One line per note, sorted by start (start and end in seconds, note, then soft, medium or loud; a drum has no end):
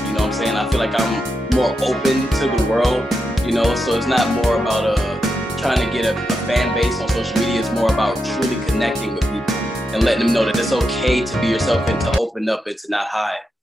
0.00 0.11 C#2 medium
0.00 0.15 C#3 medium
0.00 0.18 C#4 medium
0.00 0.19 C#4 medium
0.00 0.19 D#4 medium
0.00 0.19 F4 medium
0.00 0.19 G#4 medium
0.00 0.16 A#4 medium
0.06 closed hi-hat medium
0.18 0.38 C#2 medium
0.18 0.68 C#4 medium
0.18 0.74 C#4 medium
0.18 0.53 D#4 medium
0.18 0.68 D#4 medium
0.18 0.53 F4 loud
0.18 0.68 F4 medium
0.18 0.53 G#4 loud
0.18 0.68 G#4 medium
0.18 kick medium
0.18 closed hi-hat medium
0.45 0.65 C#2 loud
0.45 closed hi-hat medium
0.71 0.91 C#2 medium
0.71 0.96 C#4 medium
0.71 0.97 D#4 medium
0.71 0.99 D#4 medium
0.71 0.97 F4 medium
0.71 0.97 G#4 medium
0.71 kick medium
0.71 closed hi-hat medium
0.98 1.18 C#2 loud
0.98 1.47 C#4 medium
0.98 1.48 D#4 medium
0.98 1.48 F4 medium
0.98 1.36 F4 medium
0.98 1.48 A#4 medium
0.98 snare loud
0.98 closed hi-hat loud
1.25 1.44 C2 medium
1.25 closed hi-hat medium
1.52 1.71 C#2 loud
1.52 2.28 C#3 medium
1.52 1.89 C#4 medium
1.52 1.63 D#4 medium
1.52 1.89 D#4 medium
1.52 1.63 F4 medium
1.52 1.89 F4 medium
1.52 1.63 G#4 medium
1.52 1.89 G#4 medium
1.52 kick loud
1.52 closed hi-hat medium
1.78 1.97 C#2 medium
1.78 closed hi-hat medium
1.91 2.28 C#4 medium
1.91 2.28 D#4 medium
1.91 2.29 F4 medium
1.91 2.29 G#4 medium
2.05 2.24 C#2 medium
2.05 snare loud
2.05 closed hi-hat loud
2.18 closed hi-hat soft
2.31 2.51 C#2 medium
2.31 2.80 C#4 medium
2.31 2.65 D#4 medium
2.31 2.81 D#4 medium
2.31 2.65 F4 medium
2.31 2.81 F4 medium
2.31 2.65 G#4 loud
2.31 2.81 A#4 medium
2.31 kick medium
2.31 closed hi-hat medium
2.58 2.77 C#2 medium
2.58 kick medium
2.58 closed hi-hat medium
2.84 3.04 C#2 medium
2.84 3.09 C#4 medium
2.84 3.09 D#4 medium
2.84 3.09 F4 medium
2.84 3.09 G#4 medium
2.84 kick medium
2.84 closed hi-hat medium
3.11 3.30 C#2 medium
3.11 3.40 A#3 medium
3.11 3.60 C#4 medium
3.11 3.60 D#4 medium
3.11 3.60 F4 medium
3.11 3.61 A#4 medium
3.11 snare loud
3.11 closed hi-hat medium
3.37 3.57 F1 medium
3.37 3.51 C#4 medium
3.37 kick loud
3.37 closed hi-hat medium
3.51 3.66 C#4 medium
3.51 closed hi-hat soft
3.64 3.83 F#1 loud
3.64 3.75 A#3 medium
3.64 4.01 C#4 medium
3.64 3.93 D#4 loud
3.64 4.01 F4 medium
3.64 3.75 F#4 medium
3.64 4.01 F#4 medium
3.64 3.75 A#4 medium
3.64 4.01 A#4 medium
3.64 kick medium
3.64 closed hi-hat medium
3.91 4.10 F#1 medium
3.91 4.46 C#4 loud
3.91 closed hi-hat medium
4.04 4.41 C#4 medium
4.04 4.41 F4 medium
4.04 4.41 F#4 medium
4.04 4.41 G#4 medium
4.17 4.36 F#1 medium
4.17 snare loud
4.17 closed hi-hat medium
4.31 closed hi-hat medium
4.43 4.63 F#1 medium
4.43 4.66 A#3 medium
4.43 4.97 A#3 medium
4.43 4.93 C#4 medium
4.43 4.93 F4 medium
4.43 4.66 F#4 loud
4.43 4.93 F#4 medium
4.43 4.93 G#4 medium
4.43 4.66 A#4 loud
4.43 kick medium
4.43 closed hi-hat medium
4.70 4.89 F#1 loud
4.70 closed hi-hat medium
4.96 5.16 F#1 medium
4.96 5.21 C#4 medium
4.96 5.21 F4 medium
4.96 5.21 F#4 medium
4.96 5.22 G#4 medium
4.96 kick medium
4.96 closed hi-hat medium
5.23 5.42 F#1 medium
5.23 5.72 C#4 medium
5.23 5.72 F4 medium
5.23 5.73 F#4 medium
5.23 5.73 A#4 medium
5.23 snare loud
5.23 closed hi-hat medium
5.50 5.69 F1 medium
5.50 closed hi-hat medium
5.63 closed hi-hat soft
5.76 5.95 F#1 medium
5.76 5.88 A#3 medium
5.76 6.13 C#4 medium
5.76 6.13 F4 medium
5.76 5.88 F#4 medium
5.76 6.13 F#4 medium
5.76 5.88 A#4 medium
5.76 6.14 A#4 medium
5.76 kick medium
5.76 closed hi-hat medium
6.03 6.22 F#1 medium
6.03 closed hi-hat medium
6.16 6.53 C#4 medium
6.16 6.53 F4 medium
6.16 6.53 F#4 medium
6.16 6.54 A#4 medium
6.29 6.49 F#1 medium
6.29 snare loud
6.29 closed hi-hat loud
6.56 6.75 F#1 medium
6.56 6.79 A#3 medium
6.56 7.05 C#4 medium
6.56 7.05 F4 medium
6.56 6.79 F#4 loud
6.56 7.05 F#4 medium
6.56 6.79 A#4 loud
6.56 7.06 A#4 loud
6.56 kick medium
6.56 closed hi-hat medium
6.83 7.02 F#1 medium
6.83 kick medium
6.83 closed hi-hat medium
7.09 7.28 F#1 medium
7.09 7.33 C#4 medium
7.09 7.34 F4 medium
7.09 7.34 F#4 medium
7.09 7.34 C5 medium
7.09 kick medium
7.09 closed hi-hat medium
7.35 7.55 F#1 medium
7.35 7.85 C#4 medium
7.35 7.64 C#4 medium
7.35 7.85 F4 medium
7.35 7.85 F#4 medium
7.35 7.85 C#5 medium
7.35 snare loud
7.35 closed hi-hat medium
7.62 7.81 C2 medium
7.62 7.75 D#4 medium
7.62 closed hi-hat medium
7.76 7.82 D#4 medium
7.76 closed hi-hat soft
7.89 8.08 C#2 loud
7.89 8.65 C#3 medium
7.89 8.26 C#4 medium
7.89 8.00 D#4 medium
7.89 8.26 D#4 medium
7.89 8.00 F4 medium
7.89 8.14 F4 loud
7.89 8.26 F4 medium
7.89 8.00 G#4 medium
7.89 8.26 G#4 medium
7.89 kick medium
7.89 closed hi-hat medium
8.15 8.34 C#2 medium
8.15 8.70 D#4 medium
8.15 closed hi-hat medium
8.28 8.65 C#4 medium
8.28 8.66 D#4 medium
8.28 8.66 F4 medium
8.28 8.66 G#4 medium
8.42 8.61 C#2 medium
8.42 snare loud
8.42 closed hi-hat loud
8.68 8.88 C#2 medium
8.68 9.17 C#4 medium
8.68 9.22 C#4 medium
8.68 9.18 D#4 medium
8.68 8.91 D#4 medium
8.68 8.91 F4 medium
8.68 9.18 F4 medium
8.68 8.91 G#4 loud
8.68 9.18 G#4 medium
8.68 kick medium
8.68 closed hi-hat medium
8.95 9.14 C#2 loud
8.95 closed hi-hat medium
9.21 9.41 C#2 medium
9.21 9.46 C#4 medium
9.21 9.46 D#4 medium
9.21 9.46 F4 medium
9.21 9.46 G#4 medium
9.21 kick medium
9.21 closed hi-hat medium
9.48 9.67 C#2 loud
9.48 9.97 C#4 medium
9.48 9.97 D#4 medium
9.48 9.98 F4 medium
9.48 9.98 A#4 loud
9.48 snare loud
9.48 closed hi-hat loud
9.75 9.94 C2 medium
9.75 closed hi-hat medium
9.89 closed hi-hat soft
10.01 10.20 C#2 medium
10.01 10.77 C#3 medium
10.01 10.38 C#4 medium
10.01 10.12 D#4 medium
10.01 10.38 D#4 medium
10.01 10.12 F4 medium
10.01 10.38 F4 medium
10.01 10.12 G#4 medium
10.01 10.38 G#4 medium
10.01 kick medium
10.01 closed hi-hat medium
10.28 10.47 C#2 medium
10.28 closed hi-hat medium
10.41 10.78 C#4 medium
10.41 10.78 D#4 medium
10.41 10.78 F4 medium
10.41 10.78 G#4 medium
10.54 10.73 C#2 loud
10.54 snare loud
10.54 closed hi-hat loud
10.80 11.00 C#2 medium
10.80 11.30 C#4 medium
10.80 11.30 D#4 medium
10.80 11.03 D#4 loud
10.80 11.03 F4 medium
10.80 11.30 F4 medium
10.80 11.03 G#4 loud
10.80 11.30 G#4 medium
10.80 kick medium
10.80 closed hi-hat medium
11.07 11.27 C#2 loud
11.07 kick medium
11.07 high tom medium
11.33 11.53 C#2 medium
11.33 11.58 C#4 medium
11.33 11.58 D#4 medium
11.33 11.59 F4 medium
11.33 11.59 A#4 medium
11.33 11.59 D#5 medium
11.33 mid tom medium
11.60 11.79 C#2 loud
11.60 12.09 C#4 medium
11.60 12.10 D#4 medium
11.60 12.10 F4 medium
11.60 12.10 G#4 medium
11.60 11.85 F5 medium
11.60 mid tom medium
11.74 mid tom medium
11.87 12.06 F1 medium
11.87 12.12 A#5 medium
11.87 floor tom medium
12.01 floor tom medium
12.12 12.18 F#1 loud
12.12 12.18 F#2 medium
12.12 12.18 C#3 medium
12.12 12.18 G#3 medium
12.12 12.18 A#3 medium
12.12 12.18 C#4 medium
12.12 12.18 F#4 medium
12.12 12.18 G#4 loud
12.12 kick loud
12.12 crash loud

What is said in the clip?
You know what I'm saying? I feel like I'm more open to the world, you know, so it's not more about uh trying to get a, a fan base on social media. is more about truly connecting with people and letting them know that it's okay to be yourself and to open up and to not hide